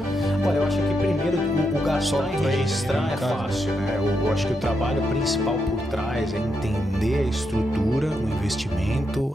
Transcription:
<<
  \new Staff \with { instrumentName = "Violin section" } { \time 12/8 \key g \mixolydian \tempo 4. = 104 <d'' g''>8 <d'' g''>8 <d'' g''>8 <d'' g''>8 <d'' g''>8 <d'' g''>8 <d'' g''>8 <d'' g''>8 <d'' g''>8 <d'' g''>8 <d'' g''>8 <d'' g''>8 | <d'' g''>8 <d'' g''>8 <d'' g''>8 <d'' g''>8 <d'' g''>8 <d'' g''>8 <d'' g''>8 <d'' g''>8 <d'' g''>8 <d'' g''>8 <d'' g''>8 <d'' g''>8 | <d'' a''>8 <d'' a''>8 <d'' a''>8 <d'' a''>8 <d'' a''>8 <d'' a''>8 <d'' a''>8 <d'' a''>8 <d'' a''>8 <d'' a''>8 <d'' a''>8 <d'' a''>8 | <d'' a''>8 <d'' a''>8 <d'' a''>8 <d'' a''>8 <d'' a''>8 <d'' a''>8 <d'' a''>8 <d'' a''>8 <d'' a''>8 <d'' a''>8 <d'' a''>8 <d'' a''>8 | }
  \new Staff \with { instrumentName = "Violin section" } { \time 12/8 \key g \mixolydian d''2. e''4. d''4. | g''4. e''8 d''8 c''8 d''2. | e''2. f''4. d''8 a'8 b'8 | a'1~ a'8 r4. | }
  \new Staff \with { instrumentName = "Viola section" } { \time 12/8 \key g \mixolydian <g' b'>8 <g' b'>8 <g' b'>8 <g' b'>8 <g' b'>8 <g' b'>8 <g' b'>8 <g' b'>8 <g' b'>8 <g' b'>8 <g' b'>8 <g' b'>8 | <g' b'>8 <g' b'>8 <g' b'>8 <g' b'>8 <g' b'>8 <g' b'>8 <g' b'>8 <g' b'>8 <g' b'>8 <g' b'>8 <g' b'>8 <g' b'>8 | <f' a'>8 <f' a'>8 <f' a'>8 <f' a'>8 <f' a'>8 <f' a'>8 <f' a'>8 <f' a'>8 <f' a'>8 <f' a'>8 <f' a'>8 <f' a'>8 | <f' a'>8 <f' a'>8 <f' a'>8 <f' a'>8 <f' a'>8 <f' a'>8 <f' a'>8 <f' a'>8 <f' a'>8 <f' a'>8 <f' a'>8 <f' a'>8 | }
  \new Staff \with { instrumentName = "French horn section" } { \time 12/8 \key g \mixolydian d'2. e'4. d'4. | g'4. e'8 d'8 c'8 d'2. | e'2. f'4. d'8 a8 b8 | a1~ a8 r4. | }
  \new Staff \with { instrumentName = "Cello section" } { \clef bass \time 12/8 \key g \mixolydian g,4. g,4. g,4. g,4. | g,4. g,4. g,4. g,4. | d,4. d,4. d,4. d,4. | d,4. d,4. d,4. d,4. | }
  \new Staff \with { instrumentName = "Double bass section" } { \clef bass \time 12/8 \key g \mixolydian g,,4. g,,4. g,,4. g,,4. | g,,4. g,,4. g,,4. g,,4. | d,4. d,4. d,4. d,4. | d,4. d,4. d,4. d,4. | }
>>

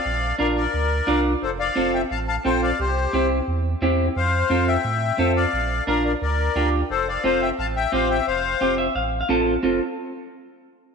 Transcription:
<<
  \new Staff \with { instrumentName = "Accordion" } { \time 4/4 \key f \major \tempo 4 = 175 <d'' f''>4 <bes' d''>8 <bes' d''>2 r8 | <a' c''>8 <d'' f''>4 <e'' g''>8 <f'' a''>8 <f'' a''>8 <c'' g''>8 <d'' f''>8 | <g' c''>4. r2 r8 | <c'' f''>4. <e'' g''>2 <d'' f''>8~ |
<d'' f''>4 <bes' d''>8 <bes' d''>8 <bes' d''>4. r8 | <a' c''>8 <d'' f''>8 <c'' f''>8 <e'' g''>8 <f'' a''>8 <e'' g''>8 <c'' f''>8 <e'' g''>8 | <c'' f''>4. r2 r8 | r1 | }
  \new Staff \with { instrumentName = "Clean electric guitar" } { \time 4/4 \key f \major << { r2. d''4 | r1 | r1 | r1 |
r1 | r1 | r4. e''8 f''8. f''16 a''4 | r1 | } \\ { r4 <d' f' bes'>8 r4. <d' f' bes'>8 r8 | r4 <c' f' a'>8 r4. <c' f' a'>8 r8 | r4 <c' e' g'>8 r4. <c' e' g'>8 r8 | r4 <c' f' a'>8 r4. <c' f' a'>8 r8 |
r4 <d' f' bes'>8 r4. <d' f' g'>8 r8 | r4 <c' f' a'>8 r4. <c' f' g'>8 r8 | r4 <c' f' g'>8 r4. <c' f' a'>8 r8 | <c' f' a'>8 r2. r8 | } >> }
  \new Staff \with { instrumentName = "Sub bass" } { \clef bass \time 4/4 \key f \major bes,,4 bes,,4 d,4 c,4 | f,,4 f,,4 a,,4 bes,,4 | c,4 c,4 e,4 e,4 | f,4 f,4 a,4 f,4 |
bes,,4 bes,,4 d,4 d,4 | f,,4 f,,4 a,,4 a,,4 | f,,4 f,,4 a,,4 a,,4 | f,,8 r2. r8 | }
>>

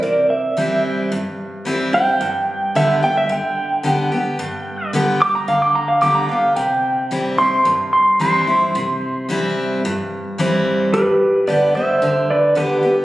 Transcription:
<<
  \new Staff \with { instrumentName = "Pedal steel guitar" } { \time 4/4 \key g \major \tempo 4 = 110 <bes' d''>8 e''4 r2 g''8~ | g''4 e''8 g''16 e''16 g''2~ | g''4 r8 d'''16 bes''16 f''16 d'''16 bes''16 f''16 d'''16 bes''16 f''8 | g''4 r8 c'''4 c'''8 c'''4~ |
c'''4 r2. | <g' b'>4 <b' d''>8 <c'' e''>4 <b' d''>8 <g' b'>8. r16 | }
  \new Staff \with { instrumentName = "Steel-string acoustic guitar" } { \time 4/4 \key g \major << { r4 <e g c' e'>4 r4 <e g c' e'>8 <c' e'>8 | r4 <d g b g'>8 <b g'>8 r4 <d g b g'>8 <b g'>8 | r4 <d g b g'>8 g'8 r4 <d g b g'>8 <b g'>8 | r4 <e g c' e'>8 <c' e'>8 r4 <e g c' e'>8 <c' e'>8 |
r4 <e g c' e'>4 r4 <e g c' e'>4 | r4 <d g b g'>8 <b g'>8 r4 <d g b g'>8 <b g'>8 | } \\ { c2 g,2 | g,2 d2 | g,2 d2 | c2 g,2 |
c2 g,2 | g,2 d2 | } >> }
>>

